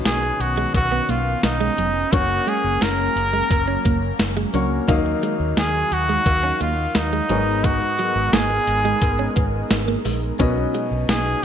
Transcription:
Already playing: grand piano B2 F#3 B3 D#4 C#5, analog synth pad D#3 B3 C#4
0.05 fingered electric bass B1, clean electric guitar A#3, flugelhorn G#4, snare, closed hi-hat, cowbell
0.23 muted clean electric guitar stroke
0.40 fingered electric bass B1, flugelhorn F#4, closed hi-hat
0.57 clean electric guitar G#3
0.74 fingered electric bass B1, flugelhorn F#4, muted clean electric guitar stroke, kick, closed hi-hat, cowbell
0.92 clean electric guitar B3
1.09 fingered electric bass B1, clean electric guitar A#3, flugelhorn F4, closed hi-hat
1.43 fingered electric bass B1, flugelhorn D#4, muted clean electric guitar stroke, snare, closed hi-hat, cowbell
1.61 clean electric guitar G#3
1.78 fingered electric bass F1, clean electric guitar F#3, closed hi-hat
2.12 fingered electric bass F#1, analog synth pad F#3 A#3, clean electric guitar F#3, grand piano A#3 C#4 F#4 C#5, flugelhorn F#4, kick, closed hi-hat, cowbell
2.30 muted clean electric guitar stroke
2.47 clean electric guitar G#3, flugelhorn G#4, closed hi-hat
2.64 fingered electric bass F#1
2.81 fingered electric bass F#1, clean electric guitar A#3, flugelhorn A#4, snare, closed hi-hat, cowbell
2.99 muted clean electric guitar stroke
3.16 fingered electric bass F#1, closed hi-hat
3.33 clean electric guitar G#3
3.50 fingered electric bass F#1, muted clean electric guitar stroke, kick, closed hi-hat, cowbell
3.68 clean electric guitar C#4
3.85 fingered electric bass F#1, clean electric guitar A#3, kick, closed hi-hat
4.19 fingered electric bass F#1, muted clean electric guitar stroke, snare, closed hi-hat, cowbell
4.37 clean electric guitar G#3
4.54 fingered electric bass C#2, clean electric guitar F#3, grand piano A#3 C#4 F#4 C#5, closed hi-hat
4.88 fingered electric bass D#2, analog synth pad D#3 F#3 D#4 F5, grand piano D#3 F#3 A#3 D#5 F5, clean electric guitar D#4, kick, closed hi-hat, cowbell
5.06 muted clean electric guitar stroke
5.23 clean electric guitar G#3, closed hi-hat
5.40 fingered electric bass D#2
5.57 fingered electric bass D#2, clean electric guitar A#3, flugelhorn G#4, snare, closed hi-hat, cowbell
5.75 muted clean electric guitar stroke
5.91 fingered electric bass D#2, flugelhorn F#4, closed hi-hat
6.09 clean electric guitar G#3
6.26 fingered electric bass D#2, muted clean electric guitar stroke, kick, closed hi-hat, cowbell
6.43 clean electric guitar C#4
6.60 fingered electric bass D#2, clean electric guitar A#3, flugelhorn F4, closed hi-hat
6.95 fingered electric bass D#2, flugelhorn D#4, muted clean electric guitar stroke, snare, closed hi-hat, cowbell
7.13 clean electric guitar G#3
7.29 fingered electric bass G#1, grand piano G#2 B3 G#4 A#4 C#5, clean electric guitar F#3, analog synth pad G#3 B3 A#4, closed hi-hat
7.38 grand piano D#5
7.64 clean electric guitar G#3, flugelhorn F#4, kick, closed hi-hat, cowbell
7.82 muted clean electric guitar stroke
7.99 clean electric guitar F#3, closed hi-hat
8.16 fingered electric bass G#1
8.33 fingered electric bass G#1, clean electric guitar A#3, flugelhorn G#4, snare, closed hi-hat, cowbell
8.51 muted clean electric guitar stroke
8.67 fingered electric bass G#1, closed hi-hat
8.85 clean electric guitar G#3
9.02 fingered electric bass G#1, muted clean electric guitar stroke, kick, closed hi-hat, cowbell
9.19 clean electric guitar C#4
9.36 fingered electric bass G#1, clean electric guitar B3, kick, closed hi-hat
9.71 fingered electric bass G#1, muted clean electric guitar stroke, snare, closed hi-hat, cowbell
9.88 clean electric guitar A#3
10.05 fingered electric bass A#1, clean electric guitar G#3, open hi-hat, cowbell
10.39 fingered electric bass B1, grand piano B2 F#3 C#4 B4 D#5, clean electric guitar B3, analog synth pad B3 C#4 D#4, kick, closed hi-hat, cowbell
10.57 muted clean electric guitar stroke
10.74 clean electric guitar G#3, closed hi-hat
10.91 fingered electric bass B1
11.09 fingered electric bass B1, clean electric guitar A#3, flugelhorn G#4, snare, closed hi-hat, cowbell
11.26 muted clean electric guitar stroke

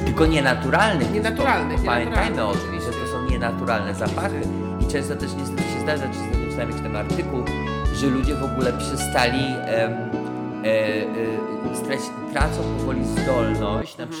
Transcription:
Already playing: fretless electric bass D2, grand piano E3 B3 E4 C#5 E5 F#5 G#5, lead electric guitar G#4
0.06 floor tom
0.25 fretless electric bass E2, steel-string acoustic guitar E3 B3 E4 A4, grand piano E3, ambient pad A4 E5 B5 E6, lead electric guitar A4, kick, crash
0.46 snare
0.63 steel-string acoustic guitar E3 B3 E4 A4, closed hi-hat
1.01 steel-string acoustic guitar E3 B3 E4 A4, grand piano B3 E4 A4, snare, closed hi-hat
1.39 fretless electric bass E2, steel-string acoustic guitar E3 B3 E4 A4, lead electric guitar B4, closed hi-hat
1.57 steel-string acoustic guitar B3 E4 A4
1.77 grand piano B3 E4 A4, kick, closed hi-hat
1.95 steel-string acoustic guitar B3 E4 A4
2.14 fretless electric bass E2, steel-string acoustic guitar E3 B3 E4 A4, kick, closed hi-hat
2.34 closed hi-hat
2.52 steel-string acoustic guitar E3 B3 E4 A4, grand piano B3 E4 A4, lead electric guitar D5, snare, closed hi-hat
2.71 steel-string acoustic guitar B3 E4 A4
2.92 lead electric guitar C#5, closed hi-hat
3.09 steel-string acoustic guitar B3 E4 A4
3.28 steel-string acoustic guitar F#2 C#3 E3 A3 C#4 A4, fretless electric bass F#2, grand piano F#3, ambient pad A3 F#5 C#6, kick, closed hi-hat
3.66 steel-string acoustic guitar E3 A3 C#4 A4, closed hi-hat
4.05 steel-string acoustic guitar F#2 C#3 E3 A3 C#4 A4, grand piano E4 F#4 A4, snare, closed hi-hat
4.42 fretless electric bass F#2, steel-string acoustic guitar E3 A3 C#4 A4, closed hi-hat
4.61 steel-string acoustic guitar E3 A3 C#4 A4
4.81 grand piano E4 F#4 A4, kick, closed hi-hat
4.99 steel-string acoustic guitar E3 A3 C#4 A4
5.18 fretless electric bass F#2, steel-string acoustic guitar E3 A3 C#4 A4, closed hi-hat
5.38 closed hi-hat
5.57 steel-string acoustic guitar F#2 C#3 E3 A3 C#4 A4, grand piano A3 E4 F#4, lead electric guitar G#4, snare, closed hi-hat
5.76 steel-string acoustic guitar E3 A3 C#4
5.96 closed hi-hat
6.14 steel-string acoustic guitar E3 A3 C#4 A4
6.33 fretless electric bass D2, steel-string acoustic guitar D3 F#3 A3 C#4 A4, grand piano D3, lead electric guitar A4, ambient pad D6, kick, closed hi-hat
6.70 steel-string acoustic guitar F#3 A3 C#4 A4, closed hi-hat
7.08 steel-string acoustic guitar D3 F#3 A3 C#4 A4, grand piano C#4 D4 F#4, snare, closed hi-hat
7.46 fretless electric bass D2, steel-string acoustic guitar F#3 A3 C#4 A4, lead electric guitar B4, closed hi-hat
7.65 steel-string acoustic guitar A3 C#4 A4, lead electric guitar C#5
7.85 grand piano A3 D4 F#4, lead electric guitar D5, kick, closed hi-hat
8.03 steel-string acoustic guitar A3 C#4 A4
8.22 fretless electric bass D2, steel-string acoustic guitar F#3 A3 C#4 A4, lead electric guitar E5, kick, closed hi-hat
8.43 closed hi-hat
8.60 steel-string acoustic guitar D3 F#3 A3 C#4 A4, grand piano C#4 D4 F#4, snare, closed hi-hat
8.80 steel-string acoustic guitar A3 C#4 A4
9.00 lead electric guitar F#5, closed hi-hat
9.17 steel-string acoustic guitar A3 C#4 A4, lead electric guitar F#5
9.36 steel-string acoustic guitar B2 F#3 A3 D#4 A4, grand piano B2, ambient pad B5 D#6
9.74 steel-string acoustic guitar F#3 A3 D#4 A4
10.12 steel-string acoustic guitar B2 F#3 A3 D#4 A4, grand piano B3 D#4 A4
10.49 steel-string acoustic guitar F#3 A3 D#4 A4
10.69 steel-string acoustic guitar A3 D#4 A4
10.88 grand piano B3 D#4 A4
11.07 steel-string acoustic guitar A3 D#4 A4
11.25 steel-string acoustic guitar F#3 A3 D#4 A4
11.64 steel-string acoustic guitar B2 F#3 A3 D#4 A4, grand piano B3 D#4 A4
11.83 steel-string acoustic guitar A3 D#4 A4
12.20 steel-string acoustic guitar A3 D#4 A4
12.39 fretless electric bass A1, steel-string acoustic guitar A2 E3 A3 C#4 E4 A4, grand piano A3, ambient pad A3 E5 C#6 E6, kick, crash
12.59 grand piano E4, snare
12.77 steel-string acoustic guitar A3 C#4 E4 A4, grand piano A3, hi-hat pedal, open hi-hat
12.97 fretless electric bass A1, grand piano E4
13.15 steel-string acoustic guitar A2 E3 A3 C#4 E4, grand piano A3, lead electric guitar G#4, snare, hi-hat pedal, open hi-hat
13.35 grand piano E4
13.54 steel-string acoustic guitar A3 C#4 E4 A4, grand piano A3, hi-hat pedal, open hi-hat
13.73 steel-string acoustic guitar A3 C#4 E4 A4, grand piano E4

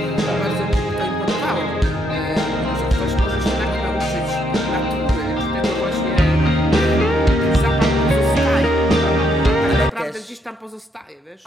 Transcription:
Already playing: analog synth pad F2 C3 D#4 G#4 G#5, clean electric guitar D#3 G#3 C4 G#4
0.18 clean electric guitar G#3, snare, closed hi-hat
0.46 clean electric guitar C4
0.73 clean electric guitar G#3, kick, closed hi-hat
1.00 clean electric guitar G#4
1.28 clean electric guitar C4, snare, closed hi-hat
1.55 clean electric guitar G#3
1.82 analog synth pad C2 C3 D#4 A#4 G5, clean electric guitar D#3, kick, closed hi-hat
2.10 clean electric guitar C4
2.36 clean electric guitar A#3, snare, closed hi-hat
2.65 clean electric guitar C4
2.91 clean electric guitar A#3, kick, closed hi-hat
3.19 clean electric guitar G4, kick
3.46 clean electric guitar C4, snare, closed hi-hat
3.73 clean electric guitar A#3
4.00 clean electric guitar D#3, analog synth pad C5, closed hi-hat
4.28 clean electric guitar C4
4.54 clean electric guitar A#3, snare, closed hi-hat
4.82 clean electric guitar C4
5.09 clean electric guitar A#3, kick, closed hi-hat
5.37 clean electric guitar G4
5.64 clean electric guitar C4, snare, closed hi-hat
5.91 clean electric guitar A#3
6.17 picked electric bass D#2, clean electric guitar D#3 A#3 C#4 G4, analog synth pad G4 D#5 A#5, kick, ride
6.43 clean electric guitar A#3 C#4 G4
6.47 clean electric guitar A#3
6.72 picked electric bass D#2, clean electric guitar D#3 A#3 C#4 G4, electric slide guitar G4, snare, ride, tambourine
6.99 clean electric guitar C#4 G4, electric slide guitar A#4
7.03 clean electric guitar A#3
7.26 clean electric guitar D#3 A#3 C#4, kick, ride
7.30 clean electric guitar G4
7.53 picked electric bass C#2, clean electric guitar C#4 G4, kick
7.81 clean electric guitar D#3 A#3 C#4 G4, snare, ride, tambourine
8.07 picked electric bass C#2, clean electric guitar C#4 G4
8.11 clean electric guitar A#3, electric slide guitar C#5
8.34 picked electric bass D#2, clean electric guitar D#3 A#3 C#4 G4, electric slide guitar C#5, ride
8.62 clean electric guitar A#3 C#4 G4, electric slide guitar A#4
8.66 clean electric guitar A#3
8.88 picked electric bass D#2, clean electric guitar D#3 A#3 C#4 G4, snare, ride, tambourine
9.16 clean electric guitar C#4 G4
9.20 clean electric guitar A#3
9.44 clean electric guitar D#3 A#3 C#4, electric slide guitar A#4, kick, ride
9.48 clean electric guitar G4
9.71 picked electric bass C#2, clean electric guitar C#4 G4
9.75 clean electric guitar A#3

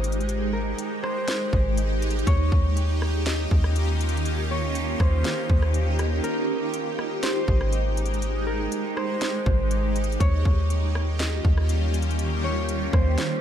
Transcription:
Already playing: 808-style bass G#1, ambient pad G#3 D#4 G4, harp A#4 C5
0.04 closed hi-hat
0.12 closed hi-hat
0.21 closed hi-hat
0.29 closed hi-hat
0.53 harp A#4
0.78 closed hi-hat
1.03 harp C5, cross-stick
1.28 snare, closed hi-hat
1.53 808-style bass G#1, kick
1.77 closed hi-hat
2.02 closed hi-hat
2.10 closed hi-hat
2.19 closed hi-hat
2.27 808-style bass D#2, ambient pad D#3 A#3 C#4 F4, harp C#5, kick, closed hi-hat
2.52 808-style bass D#2, kick
2.77 closed hi-hat
3.02 cross-stick
3.26 harp D#5, snare, closed hi-hat
3.51 808-style bass D#2, kick
3.64 cross-stick
3.76 closed hi-hat
4.01 closed hi-hat
4.09 closed hi-hat
4.17 closed hi-hat
4.25 closed hi-hat
4.51 harp C#5
4.75 closed hi-hat
5.00 808-style bass D#2, harp C5, kick, cross-stick
5.24 snare, closed hi-hat
5.50 808-style bass D#2, kick
5.62 cross-stick
5.74 closed hi-hat
5.99 cross-stick, closed hi-hat
6.24 ambient pad G#3, harp A#4, closed hi-hat
6.74 closed hi-hat
6.99 cross-stick
7.23 harp C5, snare, closed hi-hat
7.48 808-style bass G#1, kick
7.61 cross-stick
7.73 closed hi-hat
7.97 closed hi-hat
8.06 closed hi-hat
8.14 closed hi-hat
8.22 closed hi-hat
8.46 harp A#4
8.72 closed hi-hat
8.97 harp C5, cross-stick
9.21 snare, closed hi-hat
9.46 808-style bass G#1, kick
9.71 closed hi-hat
9.96 closed hi-hat
10.04 closed hi-hat
10.12 closed hi-hat
10.20 808-style bass D#2, ambient pad D#3 G3 A#3 C#4 F4 G4, harp C#5, kick, closed hi-hat
10.45 808-style bass D#2, kick
10.70 closed hi-hat
10.95 cross-stick
11.19 harp D#5, snare, closed hi-hat
11.45 808-style bass D#2, kick
11.58 cross-stick
11.69 closed hi-hat
11.94 closed hi-hat
12.02 closed hi-hat
12.11 closed hi-hat
12.19 ambient pad D#4, closed hi-hat
12.44 harp C#5
12.69 closed hi-hat
12.93 808-style bass D#2, harp C5, kick, cross-stick
13.18 snare, closed hi-hat

